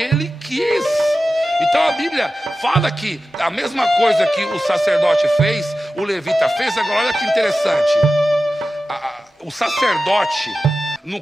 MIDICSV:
0, 0, Header, 1, 3, 480
1, 0, Start_track
1, 0, Tempo, 585366
1, 98, Time_signature, 9, 3, 24, 8
1, 8989, End_track
2, 0, Start_track
2, 0, Title_t, "Violin"
2, 0, Program_c, 0, 40
2, 463, Note_on_c, 0, 70, 65
2, 618, Note_on_c, 0, 72, 72
2, 630, Note_off_c, 0, 70, 0
2, 697, Note_on_c, 0, 74, 75
2, 710, Note_off_c, 0, 72, 0
2, 938, Note_on_c, 0, 76, 79
2, 950, Note_off_c, 0, 74, 0
2, 1179, Note_on_c, 0, 77, 90
2, 1191, Note_off_c, 0, 76, 0
2, 1535, Note_off_c, 0, 77, 0
2, 1540, Note_on_c, 0, 79, 77
2, 1597, Note_off_c, 0, 79, 0
2, 1614, Note_on_c, 0, 79, 60
2, 1666, Note_off_c, 0, 79, 0
2, 1671, Note_on_c, 0, 79, 59
2, 1725, Note_off_c, 0, 79, 0
2, 1732, Note_on_c, 0, 79, 52
2, 1787, Note_off_c, 0, 79, 0
2, 1793, Note_on_c, 0, 79, 63
2, 1848, Note_off_c, 0, 79, 0
2, 1855, Note_on_c, 0, 79, 48
2, 1905, Note_off_c, 0, 79, 0
2, 1910, Note_on_c, 0, 79, 59
2, 1968, Note_off_c, 0, 79, 0
2, 1980, Note_on_c, 0, 79, 52
2, 2034, Note_off_c, 0, 79, 0
2, 2043, Note_on_c, 0, 79, 57
2, 2097, Note_off_c, 0, 79, 0
2, 2112, Note_on_c, 0, 79, 53
2, 2163, Note_off_c, 0, 79, 0
2, 2172, Note_on_c, 0, 79, 62
2, 2223, Note_off_c, 0, 79, 0
2, 3110, Note_on_c, 0, 77, 90
2, 3344, Note_on_c, 0, 76, 82
2, 3357, Note_off_c, 0, 77, 0
2, 3491, Note_on_c, 0, 74, 78
2, 3503, Note_off_c, 0, 76, 0
2, 3579, Note_on_c, 0, 72, 73
2, 3591, Note_off_c, 0, 74, 0
2, 3808, Note_on_c, 0, 74, 84
2, 3821, Note_off_c, 0, 72, 0
2, 4685, Note_off_c, 0, 74, 0
2, 5146, Note_on_c, 0, 76, 80
2, 5277, Note_on_c, 0, 77, 77
2, 5290, Note_off_c, 0, 76, 0
2, 5382, Note_on_c, 0, 79, 85
2, 5394, Note_off_c, 0, 77, 0
2, 5470, Note_on_c, 0, 81, 84
2, 5482, Note_off_c, 0, 79, 0
2, 5553, Note_on_c, 0, 82, 90
2, 5565, Note_off_c, 0, 81, 0
2, 5602, Note_on_c, 0, 81, 91
2, 5614, Note_off_c, 0, 82, 0
2, 5854, Note_on_c, 0, 79, 85
2, 5867, Note_off_c, 0, 81, 0
2, 5970, Note_on_c, 0, 76, 78
2, 5982, Note_off_c, 0, 79, 0
2, 6087, Note_on_c, 0, 74, 78
2, 6100, Note_off_c, 0, 76, 0
2, 6172, Note_on_c, 0, 76, 64
2, 6185, Note_off_c, 0, 74, 0
2, 6204, Note_on_c, 0, 74, 89
2, 6217, Note_off_c, 0, 76, 0
2, 7155, Note_off_c, 0, 74, 0
2, 7897, Note_on_c, 0, 86, 80
2, 7920, Note_on_c, 0, 88, 74
2, 7932, Note_off_c, 0, 86, 0
2, 7953, Note_on_c, 0, 86, 87
2, 7965, Note_off_c, 0, 88, 0
2, 8005, Note_on_c, 0, 84, 94
2, 8018, Note_off_c, 0, 86, 0
2, 8131, Note_on_c, 0, 82, 83
2, 8143, Note_off_c, 0, 84, 0
2, 8486, Note_on_c, 0, 81, 76
2, 8499, Note_off_c, 0, 82, 0
2, 8654, Note_on_c, 0, 79, 75
2, 8666, Note_off_c, 0, 81, 0
2, 8724, Note_on_c, 0, 81, 94
2, 8737, Note_off_c, 0, 79, 0
2, 8989, Note_off_c, 0, 81, 0
2, 8989, End_track
3, 0, Start_track
3, 0, Title_t, "Darbuka"
3, 97, Note_on_c, 9, 64, 78
3, 179, Note_off_c, 9, 64, 0
3, 580, Note_on_c, 9, 63, 64
3, 662, Note_off_c, 9, 63, 0
3, 818, Note_on_c, 9, 63, 63
3, 900, Note_off_c, 9, 63, 0
3, 1063, Note_on_c, 9, 62, 29
3, 1145, Note_off_c, 9, 62, 0
3, 1545, Note_on_c, 9, 63, 70
3, 1627, Note_off_c, 9, 63, 0
3, 1785, Note_on_c, 9, 62, 26
3, 1867, Note_off_c, 9, 62, 0
3, 2019, Note_on_c, 9, 63, 68
3, 2101, Note_off_c, 9, 63, 0
3, 2257, Note_on_c, 9, 64, 84
3, 2339, Note_off_c, 9, 64, 0
3, 2740, Note_on_c, 9, 63, 68
3, 2822, Note_off_c, 9, 63, 0
3, 2983, Note_on_c, 9, 63, 63
3, 3065, Note_off_c, 9, 63, 0
3, 3222, Note_on_c, 9, 62, 28
3, 3304, Note_off_c, 9, 62, 0
3, 3699, Note_on_c, 9, 63, 55
3, 3781, Note_off_c, 9, 63, 0
3, 3940, Note_on_c, 9, 62, 25
3, 4022, Note_off_c, 9, 62, 0
3, 4182, Note_on_c, 9, 63, 55
3, 4264, Note_off_c, 9, 63, 0
3, 4421, Note_on_c, 9, 64, 90
3, 4503, Note_off_c, 9, 64, 0
3, 4904, Note_on_c, 9, 63, 64
3, 4986, Note_off_c, 9, 63, 0
3, 5143, Note_on_c, 9, 63, 62
3, 5225, Note_off_c, 9, 63, 0
3, 5382, Note_on_c, 9, 62, 28
3, 5464, Note_off_c, 9, 62, 0
3, 5863, Note_on_c, 9, 63, 58
3, 5945, Note_off_c, 9, 63, 0
3, 6102, Note_on_c, 9, 62, 22
3, 6184, Note_off_c, 9, 62, 0
3, 6342, Note_on_c, 9, 63, 63
3, 6424, Note_off_c, 9, 63, 0
3, 6584, Note_on_c, 9, 64, 89
3, 6666, Note_off_c, 9, 64, 0
3, 6826, Note_on_c, 9, 62, 24
3, 6908, Note_off_c, 9, 62, 0
3, 6941, Note_on_c, 9, 62, 25
3, 7023, Note_off_c, 9, 62, 0
3, 7062, Note_on_c, 9, 63, 70
3, 7144, Note_off_c, 9, 63, 0
3, 7299, Note_on_c, 9, 63, 62
3, 7381, Note_off_c, 9, 63, 0
3, 7537, Note_on_c, 9, 62, 28
3, 7619, Note_off_c, 9, 62, 0
3, 8014, Note_on_c, 9, 63, 62
3, 8096, Note_off_c, 9, 63, 0
3, 8257, Note_on_c, 9, 62, 26
3, 8339, Note_off_c, 9, 62, 0
3, 8730, Note_on_c, 9, 64, 91
3, 8812, Note_off_c, 9, 64, 0
3, 8989, End_track
0, 0, End_of_file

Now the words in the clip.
ele quis. Então a Bíblia fala que a mesma coisa que o sacerdote fez, o levita fez. Agora olha que interessante. o sacerdote, no